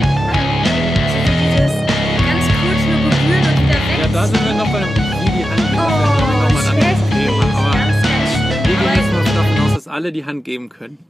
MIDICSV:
0, 0, Header, 1, 5, 480
1, 0, Start_track
1, 0, Tempo, 614754
1, 988, Time_signature, 4, 2, 24, 8
1, 7630, End_track
2, 0, Start_track
2, 0, Title_t, "Lead electric guitar"
2, 0, Program_c, 0, 29
2, 20, Note_on_c, 0, 80, 106
2, 131, Note_off_c, 0, 80, 0
2, 131, Note_on_c, 0, 81, 108
2, 253, Note_off_c, 0, 81, 0
2, 256, Note_on_c, 0, 80, 95
2, 496, Note_on_c, 0, 76, 106
2, 509, Note_off_c, 0, 80, 0
2, 975, Note_off_c, 0, 76, 0
2, 978, Note_on_c, 0, 75, 94
2, 1697, Note_off_c, 0, 75, 0
2, 1700, Note_on_c, 0, 73, 83
2, 2394, Note_off_c, 0, 73, 0
2, 3395, Note_on_c, 0, 78, 109
2, 3509, Note_off_c, 0, 78, 0
2, 3522, Note_on_c, 0, 80, 80
2, 3645, Note_off_c, 0, 80, 0
2, 3645, Note_on_c, 0, 78, 83
2, 3754, Note_off_c, 0, 78, 0
2, 3765, Note_on_c, 0, 73, 82
2, 3874, Note_off_c, 0, 73, 0
2, 3893, Note_on_c, 0, 78, 98
2, 3999, Note_off_c, 0, 78, 0
2, 4005, Note_on_c, 0, 80, 87
2, 4129, Note_off_c, 0, 80, 0
2, 4129, Note_on_c, 0, 78, 78
2, 4237, Note_off_c, 0, 78, 0
2, 4247, Note_on_c, 0, 73, 86
2, 4356, Note_off_c, 0, 73, 0
2, 4371, Note_on_c, 0, 78, 108
2, 4478, Note_off_c, 0, 78, 0
2, 4483, Note_on_c, 0, 80, 82
2, 4594, Note_off_c, 0, 80, 0
2, 4594, Note_on_c, 0, 78, 77
2, 4709, Note_off_c, 0, 78, 0
2, 4721, Note_on_c, 0, 73, 92
2, 4833, Note_off_c, 0, 73, 0
2, 4843, Note_on_c, 0, 73, 102
2, 5304, Note_off_c, 0, 73, 0
2, 5561, Note_on_c, 0, 80, 96
2, 5684, Note_off_c, 0, 80, 0
2, 5684, Note_on_c, 0, 83, 83
2, 5795, Note_off_c, 0, 83, 0
2, 5795, Note_on_c, 0, 80, 89
2, 5910, Note_off_c, 0, 80, 0
2, 5919, Note_on_c, 0, 79, 91
2, 6032, Note_off_c, 0, 79, 0
2, 6038, Note_on_c, 0, 78, 92
2, 6160, Note_off_c, 0, 78, 0
2, 6160, Note_on_c, 0, 80, 81
2, 6277, Note_off_c, 0, 80, 0
2, 6277, Note_on_c, 0, 78, 95
2, 6391, Note_off_c, 0, 78, 0
2, 6394, Note_on_c, 0, 76, 80
2, 6510, Note_off_c, 0, 76, 0
2, 6519, Note_on_c, 0, 78, 94
2, 6632, Note_off_c, 0, 78, 0
2, 6642, Note_on_c, 0, 76, 94
2, 6754, Note_off_c, 0, 76, 0
2, 6761, Note_on_c, 0, 73, 96
2, 6873, Note_off_c, 0, 73, 0
2, 6884, Note_on_c, 0, 76, 91
2, 6995, Note_off_c, 0, 76, 0
2, 7006, Note_on_c, 0, 73, 93
2, 7123, Note_off_c, 0, 73, 0
2, 7123, Note_on_c, 0, 71, 86
2, 7244, Note_off_c, 0, 71, 0
2, 7244, Note_on_c, 0, 68, 101
2, 7630, Note_off_c, 0, 68, 0
2, 7630, End_track
3, 0, Start_track
3, 0, Title_t, "Distorted electric guitar"
3, 0, Program_c, 1, 30
3, 25, Note_on_c, 1, 37, 77
3, 219, Note_off_c, 1, 37, 0
3, 265, Note_on_c, 1, 37, 99
3, 498, Note_off_c, 1, 37, 0
3, 501, Note_on_c, 1, 40, 109
3, 738, Note_off_c, 1, 40, 0
3, 749, Note_on_c, 1, 38, 103
3, 981, Note_off_c, 1, 38, 0
3, 984, Note_on_c, 1, 40, 113
3, 1219, Note_off_c, 1, 40, 0
3, 1230, Note_on_c, 1, 37, 75
3, 1421, Note_off_c, 1, 37, 0
3, 1466, Note_on_c, 1, 37, 107
3, 1700, Note_off_c, 1, 37, 0
3, 1708, Note_on_c, 1, 40, 99
3, 1941, Note_off_c, 1, 40, 0
3, 1945, Note_on_c, 1, 38, 109
3, 2420, Note_off_c, 1, 38, 0
3, 2423, Note_on_c, 1, 37, 106
3, 2894, Note_off_c, 1, 37, 0
3, 2903, Note_on_c, 1, 37, 96
3, 2910, Note_on_c, 1, 44, 101
3, 2915, Note_on_c, 1, 49, 104
3, 3132, Note_off_c, 1, 37, 0
3, 3136, Note_off_c, 1, 44, 0
3, 3138, Note_off_c, 1, 49, 0
3, 3145, Note_on_c, 1, 37, 66
3, 3151, Note_on_c, 1, 44, 84
3, 3364, Note_off_c, 1, 37, 0
3, 3367, Note_off_c, 1, 44, 0
3, 3387, Note_on_c, 1, 37, 70
3, 3391, Note_on_c, 1, 44, 89
3, 3605, Note_off_c, 1, 37, 0
3, 3607, Note_off_c, 1, 44, 0
3, 3625, Note_on_c, 1, 37, 69
3, 3634, Note_on_c, 1, 44, 86
3, 3844, Note_off_c, 1, 37, 0
3, 3848, Note_off_c, 1, 44, 0
3, 3870, Note_on_c, 1, 37, 79
3, 3873, Note_on_c, 1, 44, 79
3, 4087, Note_off_c, 1, 37, 0
3, 4088, Note_off_c, 1, 44, 0
3, 4108, Note_on_c, 1, 37, 73
3, 4114, Note_on_c, 1, 44, 75
3, 4326, Note_off_c, 1, 37, 0
3, 4329, Note_off_c, 1, 44, 0
3, 4352, Note_on_c, 1, 37, 74
3, 4356, Note_on_c, 1, 44, 74
3, 4568, Note_off_c, 1, 37, 0
3, 4570, Note_off_c, 1, 44, 0
3, 4602, Note_on_c, 1, 37, 72
3, 4603, Note_on_c, 1, 44, 75
3, 4813, Note_off_c, 1, 37, 0
3, 4813, Note_off_c, 1, 44, 0
3, 4835, Note_on_c, 1, 37, 80
3, 4839, Note_on_c, 1, 44, 88
3, 5049, Note_off_c, 1, 37, 0
3, 5052, Note_off_c, 1, 44, 0
3, 5080, Note_on_c, 1, 37, 77
3, 5082, Note_on_c, 1, 44, 80
3, 5292, Note_off_c, 1, 37, 0
3, 5293, Note_off_c, 1, 44, 0
3, 5323, Note_on_c, 1, 37, 78
3, 5323, Note_on_c, 1, 44, 90
3, 5534, Note_off_c, 1, 37, 0
3, 5534, Note_off_c, 1, 44, 0
3, 5550, Note_on_c, 1, 37, 74
3, 5554, Note_on_c, 1, 44, 81
3, 5767, Note_off_c, 1, 37, 0
3, 5769, Note_off_c, 1, 44, 0
3, 5796, Note_on_c, 1, 44, 93
3, 5797, Note_on_c, 1, 37, 79
3, 6010, Note_off_c, 1, 44, 0
3, 6011, Note_off_c, 1, 37, 0
3, 6029, Note_on_c, 1, 37, 70
3, 6033, Note_on_c, 1, 44, 80
3, 6247, Note_off_c, 1, 37, 0
3, 6249, Note_off_c, 1, 44, 0
3, 6276, Note_on_c, 1, 38, 89
3, 6280, Note_on_c, 1, 45, 96
3, 6288, Note_on_c, 1, 50, 102
3, 6500, Note_off_c, 1, 38, 0
3, 6502, Note_off_c, 1, 45, 0
3, 6506, Note_off_c, 1, 50, 0
3, 6515, Note_on_c, 1, 38, 73
3, 6516, Note_on_c, 1, 45, 78
3, 6730, Note_off_c, 1, 38, 0
3, 6730, Note_off_c, 1, 45, 0
3, 6751, Note_on_c, 1, 37, 93
3, 6757, Note_on_c, 1, 44, 101
3, 6762, Note_on_c, 1, 49, 96
3, 6977, Note_off_c, 1, 37, 0
3, 6980, Note_off_c, 1, 44, 0
3, 6983, Note_off_c, 1, 49, 0
3, 6989, Note_on_c, 1, 37, 76
3, 6990, Note_on_c, 1, 44, 88
3, 7207, Note_off_c, 1, 37, 0
3, 7207, Note_off_c, 1, 44, 0
3, 7223, Note_on_c, 1, 37, 83
3, 7228, Note_on_c, 1, 44, 93
3, 7444, Note_off_c, 1, 37, 0
3, 7446, Note_off_c, 1, 44, 0
3, 7464, Note_on_c, 1, 37, 72
3, 7471, Note_on_c, 1, 44, 85
3, 7630, Note_off_c, 1, 37, 0
3, 7630, Note_off_c, 1, 44, 0
3, 7630, End_track
4, 0, Start_track
4, 0, Title_t, "Picked electric bass"
4, 0, Program_c, 2, 34
4, 28, Note_on_c, 2, 25, 76
4, 251, Note_off_c, 2, 25, 0
4, 268, Note_on_c, 2, 25, 104
4, 491, Note_off_c, 2, 25, 0
4, 512, Note_on_c, 2, 28, 96
4, 734, Note_off_c, 2, 28, 0
4, 748, Note_on_c, 2, 26, 102
4, 971, Note_off_c, 2, 26, 0
4, 986, Note_on_c, 2, 28, 93
4, 1211, Note_off_c, 2, 28, 0
4, 1229, Note_on_c, 2, 25, 82
4, 1452, Note_off_c, 2, 25, 0
4, 1470, Note_on_c, 2, 25, 99
4, 1692, Note_off_c, 2, 25, 0
4, 1710, Note_on_c, 2, 28, 98
4, 1933, Note_off_c, 2, 28, 0
4, 1949, Note_on_c, 2, 26, 92
4, 2398, Note_off_c, 2, 26, 0
4, 2435, Note_on_c, 2, 25, 91
4, 2881, Note_off_c, 2, 25, 0
4, 2912, Note_on_c, 2, 25, 88
4, 3066, Note_off_c, 2, 25, 0
4, 3152, Note_on_c, 2, 25, 90
4, 3306, Note_off_c, 2, 25, 0
4, 3387, Note_on_c, 2, 25, 85
4, 3543, Note_off_c, 2, 25, 0
4, 3635, Note_on_c, 2, 25, 84
4, 3789, Note_off_c, 2, 25, 0
4, 3873, Note_on_c, 2, 25, 84
4, 4027, Note_off_c, 2, 25, 0
4, 4117, Note_on_c, 2, 25, 90
4, 4270, Note_off_c, 2, 25, 0
4, 4357, Note_on_c, 2, 25, 93
4, 4510, Note_off_c, 2, 25, 0
4, 4593, Note_on_c, 2, 32, 92
4, 4747, Note_off_c, 2, 32, 0
4, 4833, Note_on_c, 2, 25, 98
4, 4987, Note_off_c, 2, 25, 0
4, 5072, Note_on_c, 2, 25, 90
4, 5227, Note_off_c, 2, 25, 0
4, 5313, Note_on_c, 2, 25, 86
4, 5467, Note_off_c, 2, 25, 0
4, 5549, Note_on_c, 2, 25, 93
4, 5705, Note_off_c, 2, 25, 0
4, 5793, Note_on_c, 2, 25, 90
4, 5948, Note_off_c, 2, 25, 0
4, 6033, Note_on_c, 2, 25, 88
4, 6188, Note_off_c, 2, 25, 0
4, 6269, Note_on_c, 2, 26, 91
4, 6425, Note_off_c, 2, 26, 0
4, 6510, Note_on_c, 2, 26, 94
4, 6665, Note_off_c, 2, 26, 0
4, 6754, Note_on_c, 2, 25, 94
4, 6908, Note_off_c, 2, 25, 0
4, 6994, Note_on_c, 2, 25, 92
4, 7148, Note_off_c, 2, 25, 0
4, 7228, Note_on_c, 2, 25, 92
4, 7384, Note_off_c, 2, 25, 0
4, 7470, Note_on_c, 2, 25, 90
4, 7625, Note_off_c, 2, 25, 0
4, 7630, End_track
5, 0, Start_track
5, 0, Title_t, "Drums"
5, 26, Note_on_c, 9, 46, 62
5, 28, Note_on_c, 9, 36, 88
5, 104, Note_off_c, 9, 46, 0
5, 106, Note_off_c, 9, 36, 0
5, 269, Note_on_c, 9, 36, 100
5, 347, Note_off_c, 9, 36, 0
5, 507, Note_on_c, 9, 46, 69
5, 513, Note_on_c, 9, 38, 117
5, 585, Note_off_c, 9, 46, 0
5, 591, Note_off_c, 9, 38, 0
5, 749, Note_on_c, 9, 36, 116
5, 827, Note_off_c, 9, 36, 0
5, 988, Note_on_c, 9, 36, 106
5, 988, Note_on_c, 9, 46, 60
5, 1066, Note_off_c, 9, 36, 0
5, 1066, Note_off_c, 9, 46, 0
5, 1230, Note_on_c, 9, 36, 92
5, 1308, Note_off_c, 9, 36, 0
5, 1469, Note_on_c, 9, 46, 70
5, 1475, Note_on_c, 9, 38, 109
5, 1548, Note_off_c, 9, 46, 0
5, 1553, Note_off_c, 9, 38, 0
5, 1710, Note_on_c, 9, 36, 104
5, 1789, Note_off_c, 9, 36, 0
5, 1949, Note_on_c, 9, 46, 57
5, 1950, Note_on_c, 9, 36, 108
5, 2027, Note_off_c, 9, 46, 0
5, 2028, Note_off_c, 9, 36, 0
5, 2431, Note_on_c, 9, 46, 62
5, 2436, Note_on_c, 9, 38, 110
5, 2509, Note_off_c, 9, 46, 0
5, 2514, Note_off_c, 9, 38, 0
5, 2674, Note_on_c, 9, 38, 68
5, 2752, Note_off_c, 9, 38, 0
5, 2787, Note_on_c, 9, 43, 91
5, 2865, Note_off_c, 9, 43, 0
5, 2909, Note_on_c, 9, 46, 71
5, 2911, Note_on_c, 9, 36, 104
5, 2987, Note_off_c, 9, 46, 0
5, 2989, Note_off_c, 9, 36, 0
5, 3150, Note_on_c, 9, 46, 63
5, 3151, Note_on_c, 9, 36, 88
5, 3228, Note_off_c, 9, 46, 0
5, 3229, Note_off_c, 9, 36, 0
5, 3389, Note_on_c, 9, 46, 88
5, 3395, Note_on_c, 9, 38, 117
5, 3467, Note_off_c, 9, 46, 0
5, 3473, Note_off_c, 9, 38, 0
5, 3630, Note_on_c, 9, 46, 60
5, 3708, Note_off_c, 9, 46, 0
5, 3873, Note_on_c, 9, 36, 80
5, 3876, Note_on_c, 9, 46, 83
5, 3951, Note_off_c, 9, 36, 0
5, 3954, Note_off_c, 9, 46, 0
5, 4114, Note_on_c, 9, 36, 87
5, 4117, Note_on_c, 9, 46, 64
5, 4192, Note_off_c, 9, 36, 0
5, 4195, Note_off_c, 9, 46, 0
5, 4352, Note_on_c, 9, 46, 86
5, 4357, Note_on_c, 9, 38, 117
5, 4430, Note_off_c, 9, 46, 0
5, 4435, Note_off_c, 9, 38, 0
5, 4591, Note_on_c, 9, 46, 72
5, 4669, Note_off_c, 9, 46, 0
5, 4720, Note_on_c, 9, 38, 34
5, 4798, Note_off_c, 9, 38, 0
5, 4831, Note_on_c, 9, 46, 85
5, 4833, Note_on_c, 9, 36, 109
5, 4909, Note_off_c, 9, 46, 0
5, 4911, Note_off_c, 9, 36, 0
5, 5073, Note_on_c, 9, 36, 91
5, 5073, Note_on_c, 9, 46, 66
5, 5151, Note_off_c, 9, 36, 0
5, 5151, Note_off_c, 9, 46, 0
5, 5315, Note_on_c, 9, 46, 86
5, 5320, Note_on_c, 9, 38, 115
5, 5393, Note_off_c, 9, 46, 0
5, 5398, Note_off_c, 9, 38, 0
5, 5556, Note_on_c, 9, 46, 61
5, 5634, Note_off_c, 9, 46, 0
5, 5793, Note_on_c, 9, 46, 76
5, 5794, Note_on_c, 9, 36, 86
5, 5871, Note_off_c, 9, 46, 0
5, 5872, Note_off_c, 9, 36, 0
5, 6031, Note_on_c, 9, 46, 57
5, 6033, Note_on_c, 9, 36, 83
5, 6109, Note_off_c, 9, 46, 0
5, 6111, Note_off_c, 9, 36, 0
5, 6273, Note_on_c, 9, 46, 76
5, 6278, Note_on_c, 9, 38, 110
5, 6351, Note_off_c, 9, 46, 0
5, 6356, Note_off_c, 9, 38, 0
5, 6516, Note_on_c, 9, 46, 59
5, 6594, Note_off_c, 9, 46, 0
5, 6637, Note_on_c, 9, 38, 34
5, 6715, Note_off_c, 9, 38, 0
5, 6750, Note_on_c, 9, 46, 79
5, 6752, Note_on_c, 9, 36, 109
5, 6828, Note_off_c, 9, 46, 0
5, 6830, Note_off_c, 9, 36, 0
5, 6988, Note_on_c, 9, 46, 61
5, 6991, Note_on_c, 9, 36, 95
5, 7066, Note_off_c, 9, 46, 0
5, 7069, Note_off_c, 9, 36, 0
5, 7228, Note_on_c, 9, 46, 84
5, 7233, Note_on_c, 9, 38, 114
5, 7306, Note_off_c, 9, 46, 0
5, 7311, Note_off_c, 9, 38, 0
5, 7472, Note_on_c, 9, 46, 59
5, 7550, Note_off_c, 9, 46, 0
5, 7630, End_track
0, 0, End_of_file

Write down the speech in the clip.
hallo. Also so dieses ganz kurz nur berühren und wieder wegziehen. Ja, da sind wir noch bei dem, wie die Hand geben. Das wäre, glaube ich, nochmal ein anderes Oh, schrecklich. Thema. Aber ganz, ganz schlimm. wir gehen Aber jetzt mal davon aus, dass alle die Hand geben können.